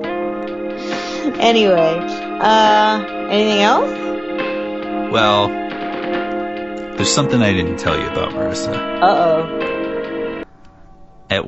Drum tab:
HH |x---x-x-x---x---x-x-x---x-x-x---|x---x---o---x---x---xxxxx---x---|x---x-x-x---x---x-x-x---x-x-x---|
SD |--------o-o-------------o-------|--o-o---o-----------ooooo-------|--------o-o-------------o-------|
BD |o-----------o---------o---------|o-----------o-------------------|o-----------o---------o---------|